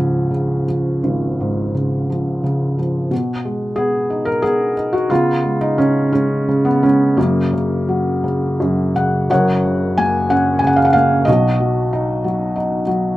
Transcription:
0.00 1.01 C#2 medium
0.00 0.64 G#2 soft
0.00 0.29 C#3 soft
0.00 0.68 F3 soft
0.00 0.64 C#4 medium
0.31 1.71 C#3 soft
0.68 2.06 F3 soft
1.03 3.07 G#1 soft
1.40 2.74 G#2 soft
1.75 2.42 C#3 soft
2.10 2.77 F3 soft
2.44 3.09 C#3 soft
2.78 3.11 F3 soft
3.11 5.06 B2 soft
3.45 4.73 G#3 soft
3.76 4.42 B3 soft
3.76 4.28 G#4 medium
4.10 4.75 D#4 soft
4.25 4.43 A#4 medium
4.42 5.09 B3 soft
4.42 4.95 G#4 medium
4.77 5.10 D#4 soft
4.93 5.11 F#4 medium
5.10 5.78 C#3 medium
5.10 6.10 B3 medium
5.10 5.58 F4 medium
5.44 6.12 G#3 soft
5.61 5.77 D#4 medium
5.78 6.47 C#3 soft
5.78 6.11 C#4 medium
6.13 6.82 G#3 soft
6.13 6.67 C#4 medium
6.48 7.16 C#3 soft
6.65 6.83 B3 medium
6.83 7.17 G#3 soft
6.83 7.19 C#4 medium
7.17 8.59 F#2 medium
7.17 7.52 C#3 soft
7.17 8.91 A#3 medium
7.53 8.22 C#3 soft
7.89 9.26 F#3 soft
8.24 8.94 C#3 soft
8.60 9.28 F#2 soft
8.96 9.29 C#3 soft
8.96 9.29 F#5 medium
9.30 11.23 F#1 soft
9.30 11.23 F#2 medium
9.30 10.27 A#4 medium
9.30 10.27 C#5 medium
9.30 10.00 F#5 medium
9.65 10.62 C#3 soft
9.98 10.94 A#3 soft
9.98 10.31 G#5 medium
10.30 11.24 C#4 soft
10.30 10.61 F#5 medium
10.59 10.68 G#5 medium
10.64 11.26 C#3 medium
10.64 10.77 F#5 medium
10.76 10.86 F5 medium
10.85 10.94 F#5 medium
10.93 11.27 A#3 soft
10.93 11.24 F5 medium
11.25 13.14 B1 medium
11.25 13.13 B2 medium
11.25 12.82 F#4 medium
11.25 12.81 D#5 medium
11.60 12.23 F#3 soft
11.93 12.54 D#4 medium
12.24 12.86 F#3 soft
12.56 13.16 D#4 medium
12.87 13.17 F#3 medium

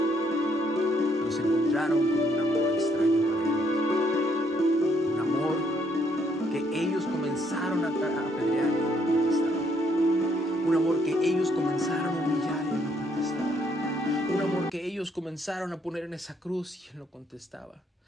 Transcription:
0.00 1.63 A3 medium
0.00 1.63 D4 medium
0.00 0.22 E4 medium
0.00 1.63 B4 medium
0.00 1.63 C#5 medium
0.31 0.67 D4 medium
0.76 0.94 F#4 medium
0.99 1.35 D4 medium
1.44 1.62 E4 medium
1.66 3.21 G3 medium
1.66 1.84 D4 medium
1.66 3.21 E4 medium
1.66 3.21 D5 medium
1.88 2.06 E4 medium
2.11 2.46 D4 medium
2.55 2.73 A4 medium
2.77 2.95 G4 medium
3.00 3.36 E4 medium
3.22 4.80 A3 medium
3.22 4.80 D4 medium
3.22 4.80 B4 medium
3.22 4.80 C#5 medium
3.45 3.82 D4 medium
3.90 4.09 F#4 medium
4.13 4.50 D4 medium
4.59 4.77 E4 medium
4.81 6.39 D3 medium
4.81 6.39 F#3 medium
4.81 5.18 F#4 medium
4.81 6.39 C#5 medium
5.26 5.45 D4 medium
5.50 5.86 C#4 medium
5.95 6.13 D4 medium
6.18 6.36 C#4 medium
6.40 7.94 G3 medium
6.40 6.76 A3 medium
6.40 7.95 D4 medium
6.40 11.09 A4 medium
6.84 7.02 D4 medium
7.07 7.42 B3 medium
7.51 7.69 C#4 medium
7.73 7.91 D4 medium
7.95 9.51 G3 medium
7.95 9.51 B3 medium
7.95 11.09 E4 medium
7.95 8.32 G4 medium
8.41 8.59 E4 medium
8.63 8.99 D4 medium
9.08 9.26 E4 medium
9.30 9.48 D4 medium
9.53 11.11 F#3 medium
9.53 9.90 C#4 medium
9.98 10.16 E4 medium
10.21 10.58 C#4 medium
10.67 10.85 E4 medium
10.90 11.08 F#4 medium
11.11 12.69 D3 medium
11.11 12.69 C#4 medium
11.11 12.69 F#4 medium
11.11 11.49 F#4 medium
11.58 11.76 D4 medium
11.81 12.17 C#4 medium
12.26 12.44 D4 medium
12.49 12.67 C#4 medium
12.71 14.27 D3 medium
12.71 13.07 A3 medium
12.71 14.70 A3 medium
12.71 14.70 G4 medium
13.16 13.34 D4 medium
13.39 13.75 B3 medium
13.83 14.01 C#4 medium
14.06 14.24 D4 medium
14.28 14.70 E3 medium
14.28 14.70 B3 medium
14.28 14.65 G4 medium

